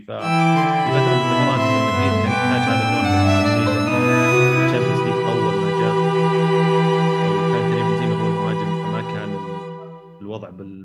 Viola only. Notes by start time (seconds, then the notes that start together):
0.21 E4
0.88 G4
1.05 F#4
1.23 E4
1.39 D4
1.57 C4
1.93 B3
2.10 A3
2.28 B3
2.66 C4
2.85 D4
3.87 D#4
4.08 E4
4.31 F#4
4.54 E4
4.78 G4